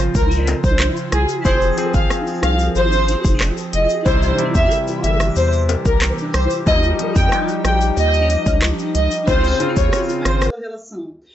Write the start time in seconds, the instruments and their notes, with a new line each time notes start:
Already playing: grand piano C#3 C4 F4, analog synth pad F3 F4
0.15 analog synth bass C#2, violin section A#4, kick, shaker
0.31 shaker
0.47 closed hi-hat, high timbale, shaker
0.64 analog synth bass C2, violin section C5, kick, shaker
0.80 cross-stick, clap, shaker
0.96 shaker
1.12 analog synth bass C2, violin section G#4, cross-stick, closed hi-hat, shaker
1.28 shaker
1.45 analog synth bass F1, grand piano F3 C4 G#4, analog synth pad F3 G#4, violin section C5, kick, shaker
1.61 shaker
1.77 grand piano F3 C4 G#4, closed hi-hat, shaker
1.94 analog synth bass G#1, violin section F5, kick, shaker
2.10 cross-stick, shaker
2.27 shaker
2.43 analog synth bass C2, violin section F5, cross-stick, closed hi-hat, shaker
2.59 shaker
2.75 analog synth bass G#1, violin section C5, shaker
2.92 shaker
3.08 closed hi-hat, shaker
3.24 analog synth bass F1, kick, shaker
3.41 cross-stick, clap, shaker
3.57 shaker
3.73 analog synth bass F1, violin section D#5, closed hi-hat, shaker
3.89 shaker
4.06 analog synth bass C2, grand piano C3 G3 E4, analog synth pad E3 G4, violin section C5, kick, shaker
4.22 shaker
4.38 grand piano C3 G3 E4, closed hi-hat, shaker
4.55 analog synth bass E2, violin section E5, kick, shaker
4.71 shaker
4.87 shaker
5.04 analog synth bass G1, violin section E5, closed hi-hat, shaker
5.20 cross-stick, shaker
5.36 analog synth bass E2, violin section C5, shaker
5.53 shaker
5.69 closed hi-hat, high timbale, shaker
5.85 analog synth bass C2, violin section A#4, kick, shaker
6.02 cross-stick, clap, shaker
6.18 shaker
6.34 analog synth bass C2, violin section C5, cross-stick, closed hi-hat, shaker
6.50 shaker
6.66 analog synth bass D#2, grand piano F3 G3 D#4, analog synth pad F3 D#4, violin section D#5, kick, shaker
6.83 shaker
6.99 grand piano F3 G3 D#4, closed hi-hat, shaker
7.15 analog synth bass F2, violin section G5, kick, shaker
7.32 cross-stick, shaker
7.48 shaker
7.65 analog synth bass A#1, violin section G5, cross-stick, closed hi-hat, shaker
7.81 shaker
7.97 analog synth bass D#2, violin section D#5, shaker
8.14 shaker
8.30 closed hi-hat, shaker
8.46 analog synth bass C#2, kick, shaker
8.62 cross-stick, clap, shaker
8.79 shaker
8.95 analog synth bass C#2, violin section D#5, closed hi-hat, shaker
9.11 shaker
9.27 analog synth bass C#2, grand piano C#3 C4 F4, analog synth pad C#3 C4 F4, violin section C5, kick, shaker
9.44 shaker
9.60 grand piano C#3 C4 F4, closed hi-hat, shaker
9.76 analog synth bass D#2, violin section C#5, kick, shaker
9.93 cross-stick, shaker
10.09 shaker
10.25 analog synth bass G#1, violin section C5, cross-stick, closed hi-hat, shaker
10.41 cross-stick, shaker